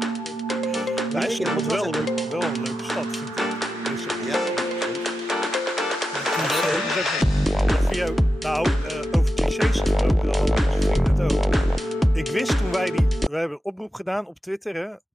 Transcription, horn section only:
0.74 G3 A#3 D4 A4
1.46 G3 A#3 D4 A4
3.38 G3 A#3 D4 A4
4.34 G3 A#3 D4 A4
5.30 G3 A#3 D4 A4
5.78 G3 A#3 D4 A4
6.26 G3 A#3 D4 A4
6.50 G3 A#3 D4 A4

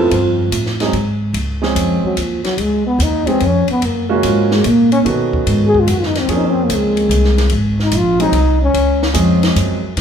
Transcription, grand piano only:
0.80 F#3 G#3 C4 D#4 G#4
1.62 F3 G#3 C4 C#4 G#4
3.26 F3 G#3 B3 C#4 G#4
4.09 G#3 A#3 C#4 F4 F#4
5.04 D#3 B3 C#4 F#4 A4
6.29 F3 A#3 C4 C#4 G#4
8.19 F#3 G#3 C4 D#4 G#4
9.13 F3 G#3 C4 C#4 G#4

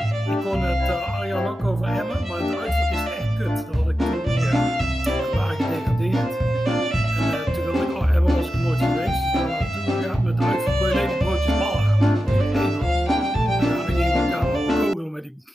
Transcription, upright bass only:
0.00 A1
0.53 C2
1.07 G2
1.59 A#1
2.13 F2
2.67 D2
3.20 A1
3.73 D2
4.27 B1
4.80 C2
5.34 G2
5.87 A#1
6.41 A#1
6.94 A1
7.47 E2
8.01 D2
8.54 B1
9.07 C2
9.61 G2
10.14 A#1
10.68 C2
11.21 D2
11.74 G#1
12.28 G1
12.81 D2
13.35 A#1
13.89 C2
14.42 D2

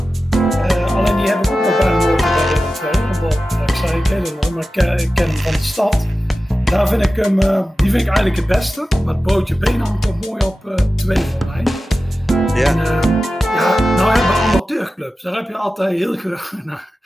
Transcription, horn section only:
0.33 E3 C4 E4
0.70 C3 F3 A3 F4
1.45 F3 A3 C4 A4
2.20 C3 F3 A3 F4
12.29 E3 C4 E4
12.66 C3 F3 A3 F4
13.43 F3 A3 C4 A4
14.16 C3 F3 A3 F4

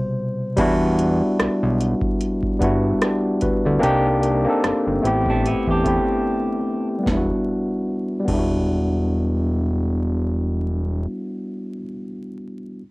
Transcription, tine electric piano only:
Already playing: B2 C3 G3 C5
0.56 G3 B3 D4 E4
0.61 F#4
2.59 G3 B3 D4 E4
2.64 F#4
3.03 D4 G4
3.42 F#4 B4
3.66 A4 D5
3.79 A#3 C4 D4 D#4
3.84 G4
4.45 A#3 C4 D4 D#4
4.50 A4
5.02 A3 B3 C4 E4
5.07 G4
5.84 A3 B3 C4 E4
5.88 G4
6.99 G3
7.03 B3
7.08 D4
7.12 E4
7.17 F#4
8.20 G3
8.25 B3
8.29 D4
8.34 E4
8.39 F#4

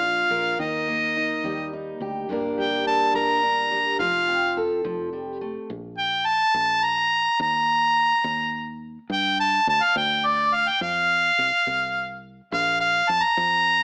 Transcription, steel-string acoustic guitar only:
Already playing: A#2 F3 D4
0.02 F4
0.30 A#4
0.59 D#3
0.88 A#3
1.17 D#4
1.44 G3
1.73 D#4
2.01 G4
2.29 G2 G3 A#3 D4 A#4
2.58 G3
2.87 D4
3.15 A#4
3.43 D4
3.71 G3
4.00 F3
4.28 C4
4.57 A4
4.84 F3
5.13 G3
5.41 A3

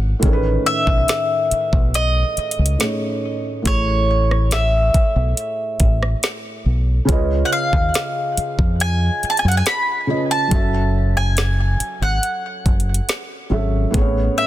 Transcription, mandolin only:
0.66 E5
1.95 D#5
3.67 C#5
4.53 E5
7.45 F#5
7.53 F5
8.81 G#5
9.30 A5
9.39 G#5
9.48 F#5
9.57 G#5
9.67 B5
10.31 A5
11.17 G#5
12.03 F#5
14.38 E5

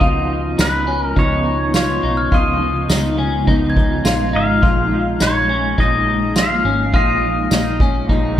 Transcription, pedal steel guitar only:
Already playing: D#5
0.61 B4
1.03 A#4
1.19 C#5
1.76 C#5
2.34 D#5
4.36 F5
5.22 C#5
5.80 D#5
6.38 F5
6.96 D#5

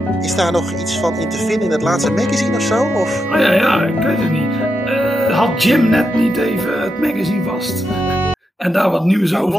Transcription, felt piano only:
Already playing: B1 F#2 B3 B4 D#5
0.06 F#2 F#5
0.30 C#5
0.52 C#4
0.74 C#5
0.96 D#5
1.18 C#5
1.38 A3 A4
1.61 C#5
1.82 C#3
2.03 G#2 B4
2.26 C#5
2.47 E4
2.68 C#5
2.91 D#5
3.11 C#5
3.32 G#3 C#5
3.54 C#5
3.75 E3
3.96 A2 E5
4.18 B4
4.39 C#4
4.60 B4 D#5
4.82 C#5
5.04 B4
5.26 B3 C#5
5.48 B4
5.69 E3
5.91 B1 D#5
6.14 B4
6.36 F#4
6.58 B4
6.80 C#5
7.02 B4
7.25 B3
7.46 B4
7.69 F#2
7.90 F#2
8.07 C#5
8.24 A4

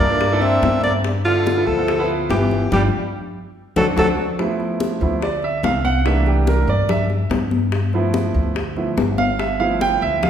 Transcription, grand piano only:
0.09 A#3 D4 E4 A#4
0.32 A#3 D4 E4 A4
1.25 B3 E4 F4 A4
1.57 B3 E4 F4 A4
1.78 B3 E4 F4 A4
1.99 B3 E4 F4 B4
2.73 D4 F4 G4
3.77 C4 D4 F#4
3.97 C4 D4 F#4
4.39 F3 A3 B3 E4
5.01 F3 A3 B3 E4
5.23 D5
5.44 E5
5.65 F5
5.85 F#5
6.05 E3 A3 A#3 D4 E5
6.27 G4
6.48 A#4
6.69 D5
6.90 E5
7.94 F3 A3 B3 E4
8.77 F3 A3 B3 E4
9.18 F5
9.39 E5
9.59 F3 A3 B3 E4 F5
9.82 G5
10.02 E5
10.23 F5

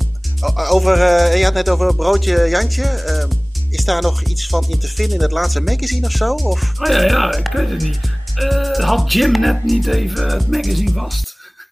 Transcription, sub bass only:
0.24 C#2
0.71 C#2
1.19 C#2
1.66 C#2
2.13 C#2
2.60 C#2
3.08 C#2
3.55 C#2
4.02 C#2
4.49 C#2
4.97 C#2
5.44 C#2
5.91 C#2
6.38 C#2
6.86 G#1
7.33 G#1
7.80 G#1
8.27 G#1
8.75 G#1
9.22 G#1
9.69 G#1
10.16 G#1
10.64 G#1
11.11 G#1

